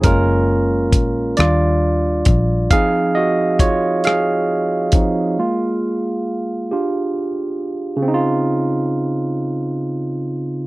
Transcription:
<<
  \new Staff \with { instrumentName = "Tine electric piano" } { \time 6/8 \key des \major \tempo 4. = 45 << { <des' bes'>4. d''4 r8 | <aes' f''>8 <ges' ees''>8 <f' des''>8 <aes' f''>4.~ | <aes' f''>2 r4 | <des c' ees' f'>2. | } \\ { <aes bes f'>4. <g d' f'>8 r4 | <f c' ees'>8 r2 <f c' ees'>8 | <aes bes f'>4. <d' f' g'>8 r4 | r2. | } >> }
  \new Staff \with { instrumentName = "Fingered electric bass" } { \clef bass \time 6/8 \key des \major ges,,4 bes,,8 ees,4 bes,,8 | r2. | r2. | r2. | }
  \new DrumStaff \with { instrumentName = "Drums" } \drummode { \time 6/8 <hh bd>4 <hh bd>8 <hh ss>4 <hh bd>8 | <hh bd>4 <hh bd>8 <hh ss>4 <hh bd>8 | r4. r4. | r4. r4. | }
>>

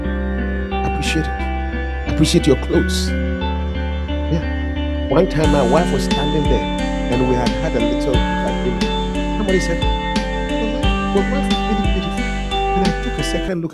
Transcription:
<<
  \new Staff \with { instrumentName = "Clean electric guitar" } { \time 4/4 \key d \mixolydian \tempo 4 = 89 g8 b8 g'8 b8 e'8 b8 d'16 e'16 b8 | fis8 c'8 a'8 c'8 d'8 c'8 d'8 c'8 | <fis a'>8 c'8 a'8 d'8 c'8 a'8 c'8 d'8 | <fis a'>8 c'8 a'8 d'8 c'8 a'8 c'8 d'8 |
<g g'>8 b8 g'8 e'8 b8 g'8 b8 e'8 | }
  \new Staff \with { instrumentName = "Analog synth bass" } { \clef bass \time 4/4 \key d \mixolydian c,4 c,8 c,8 c,8 c,8 c,8 c,8 | d,4 d,8 d,8 d,8 d,8 d,8 fis,,8 | g,,8 g,,8 g,,8 g,,8 g,,8 g,,8 g,,8 fis,,8 | g,,8 g,,8 g,,8 g,,8 g,,8 g,,8 g,,8 fis,,8 |
g,,8 g,,8 g,,8 g,,8 g,,8 g,,8 g,,8 fis,,8 | }
  \new DrumStaff \with { instrumentName = "Drums" } \drummode { \time 4/4 r4 r4 r4 r4 | r4 r4 r4 r4 | <cymc bd cymr>8 cymr8 <cymr sn tamb>8 <bd cymr>8 cymr8 cymr8 <cymr sn tamb>8 cymr8 | <bd cymr>8 cymr8 <cymr sn tamb>8 cymr8 cymr8 <bd cymr>8 <cymr sn tamb>8 cymr8 |
<bd cymr>8 cymr8 <cymr sn tamb>8 <bd cymr>8 cymr8 cymr8 <cymr sn tamb>8 cymr8 | }
>>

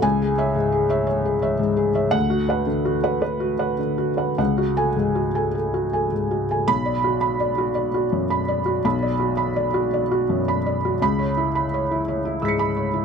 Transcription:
<<
  \new Staff \with { instrumentName = "Felt piano" } { \time 6/8 \key b \dorian \tempo 4. = 56 << { gis''8 r2 r8 | fis''8 r2 r8 | r8 gis''16 r2 r16 | b''8 r2 r8 |
r2. | b''8 r4. <e''' b''' cis''''>4 | } \\ { r16 gis'16 <cis'' e''>16 gis,16 gis'16 <cis'' e''>16 cis''16 gis'16 <cis'' e''>16 gis,16 gis'16 <cis'' e''>16 | r16 fis'16 <b' fis''>16 d16 fis'16 <b' fis''>16 b'16 fis'16 <b' fis''>16 d16 fis'16 <b' fis''>16 | fis''16 fis'16 a'16 gis,16 fis'16 <a' gis''>16 a'16 fis'16 <a' gis''>16 gis,16 fis'16 <a' gis''>16 | r16 d''16 fis'16 b''16 d''16 fis'16 d''16 fis'16 fis,16 b''16 d''16 fis'16 |
b''16 d''16 fis'16 b''16 d''16 fis'16 d''16 fis'16 fis,16 b''16 d''16 fis'16 | r16 cis''16 e'16 b''16 cis''16 e'16 cis''16 e'16 gis,16 b''16 cis''16 e'16 | } >> }
  \new Staff \with { instrumentName = "Felt piano" } { \clef bass \time 6/8 \key b \dorian cis,2. | d,2. | cis,2. | b,,2. |
b,,2. | cis,2. | }
>>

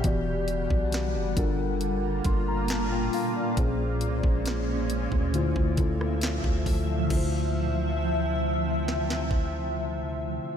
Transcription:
<<
  \new Staff \with { instrumentName = "Synth keys" } { \time 4/4 \key d \minor \tempo 4 = 68 << { r2 r8 c'''16 bes''16 a''16 g''16 f''16 d''16~ | d''16 r2. r8. | r1 | } \\ { <e b fis' g' d''>4. <g d' f' a' bes'>4 r4. | <bes, bes des' aes' c''>4. r8 <d a e' f' c''>8 <d a e' f' a'>4~ <d a e' f' a'>16 r16 | <d a e' f' c''>1 | } >> }
  \new Staff \with { instrumentName = "Ambient pad" } { \clef bass \time 4/4 \key d \minor << { <g fis''>4. <bes f'>2~ <bes f'>8 | <aes des'>2 <f e''>2 | <c f e''>1 | } \\ { d4. bes,2~ bes,8 | bes,1 | r1 | } >> }
  \new Staff \with { instrumentName = "808-style bass" } { \clef bass \time 4/4 \key d \minor e,,8. b,,8 fis,,16 g,,4 g,,4 r8 | bes,,8 c,16 bes,,4 d,8 d,4 d,16 d,8 | d,1 | }
  \new DrumStaff \with { instrumentName = "Drums" } \drummode { \time 4/4 <hh bd>8 hh16 bd16 <hh sn>8 <hh bd>8 hh8 <hh bd>8 <hh sn>8 hho8 | <hh bd>8 hh16 bd16 <hh sn>8 hh16 bd16 hh16 bd16 <hh bd>16 ss16 <hh sn>16 bd16 <hho bd>8 | <cymc bd>4 r4 sn16 sn16 bd8 r4 | }
>>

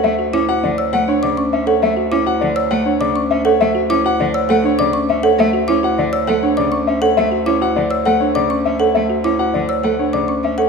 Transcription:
<<
  \new Staff \with { instrumentName = "Xylophone" } { \time 3/4 \key d \major \tempo 4 = 101 r8 d'''16 r8 e'''16 fis''16 r16 d'''16 cis'''16 r16 fis''16 | r8 d'''16 r8 e'''16 fis''16 r16 d'''16 cis'''16 r16 fis''16 | r8 d'''16 r8 e'''16 fis''16 r16 d'''16 cis'''16 r16 fis''16 | r8 d'''16 r8 e'''16 fis''16 r16 d'''16 cis'''16 r16 fis''16 |
r8 d'''16 r8 e'''16 fis''16 r16 d'''16 cis'''16 r16 fis''16 | r8 d'''16 r8 e'''16 fis''16 r16 d'''16 cis'''16 r16 fis''16 | }
  \new Staff \with { instrumentName = "Grand piano" } { \time 3/4 \key d \major e''16 r16 cis''16 fis''16 d''16 r16 fis''16 cis''16 d''16 r16 e''16 cis''16 | e''16 r16 cis''16 fis''16 d''16 r16 fis''16 cis''16 d''16 r16 e''16 cis''16 | e''16 r16 cis''16 fis''16 d''16 r16 fis''16 cis''16 d''16 r16 e''16 cis''16 | e''16 r16 cis''16 fis''16 d''16 r16 fis''16 cis''16 d''16 r16 e''16 cis''16 |
e''16 r16 cis''16 fis''16 d''16 r16 fis''16 cis''16 d''16 r16 e''16 cis''16 | e''16 r16 cis''16 fis''16 d''16 r16 fis''16 cis''16 d''16 r16 e''16 cis''16 | }
  \new Staff \with { instrumentName = "Marimba" } { \time 3/4 \key d \major r16 fis'16 e'16 fis'16 r16 cis''16 r16 d'16 r16 cis'16 r16 a'16 | r16 fis'16 e'16 fis'16 r16 cis''16 r16 d'16 r16 cis'16 r16 a'16 | r16 fis'16 e'16 fis'16 r16 cis''16 a'16 d'16 r16 cis'16 r16 a'16 | r16 fis'16 e'16 fis'16 r16 cis''16 a'16 d'16 r16 cis'16 r16 a'16 |
r16 fis'16 e'16 fis'16 r16 cis''16 a'16 d'16 r16 cis'16 r16 a'16 | r16 fis'16 e'16 fis'16 r16 cis''16 a'16 d'16 r16 cis'16 r16 a'16 | }
  \new Staff \with { instrumentName = "Cello" } { \time 3/4 \key d \major a16 r16 cis'16 r16 d16 r16 a16 r16 cis16 r16 cis'16 r16 | a16 r16 cis'16 r16 d16 r16 a16 r16 cis16 r16 cis'16 r16 | a16 r16 cis'16 r16 d16 r16 a16 r16 cis16 r16 cis'16 r16 | a16 r16 cis'16 r16 d16 r16 a16 r16 cis16 r16 cis'16 r16 |
a16 r16 cis'16 r16 d16 r16 a16 r16 cis16 r16 cis'16 r16 | a16 r16 cis'16 r16 d16 r16 a16 r16 cis16 r16 cis'16 r16 | }
  \new Staff \with { instrumentName = "Bass clarinet" } { \clef bass \time 3/4 \key d \major d,2.~ | d,2.~ | d,2.~ | d,2.~ |
d,2.~ | d,2. | }
>>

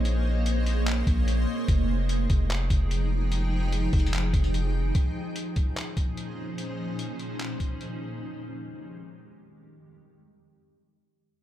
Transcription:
<<
  \new Staff \with { instrumentName = "Ambient pad" } { \time 4/4 \key bes \dorian \tempo 4 = 147 <bes aes' c'' des'' ees''>1 | <f ees' aes' g''>1~ | <f ees' aes' g''>1 | <bes, f des' ees' aes' c''>1~ |
<bes, f des' ees' aes' c''>1 | <f, ees aes g'>1~ | <f, ees aes g'>1 | }
  \new Staff \with { instrumentName = "808-style bass" } { \clef bass \time 4/4 \key bes \dorian bes,,2~ bes,,8 bes,,4 r8 | f,,4. f,,4 f,,4.~ | f,,4. f,,4 f,,4. | r1 |
r1 | r1 | r1 | }
  \new DrumStaff \with { instrumentName = "Drums" } \drummode { \time 4/4 hh4 hh8 hh8 <hc hh>8 <hh bd>8 hh4 | <hh bd>4 hh8 <hh bd>8 <hc hh>8 <hh bd>8 hh4 | hh4 \tuplet 3/2 { hh16 r16 r16 <hh hho bd>16 hh16 hh16 } <hc hh>8 <hh bd>16 hh16 hh4 | <hh bd>4 hh8 <hh bd>8 <hc hh>8 <hh bd>8 hh4 |
hh4 hh8 hh8 <hc hh>8 <hh bd>8 hh4 | r4 r4 r4 r4 | r4 r4 r4 r4 | }
>>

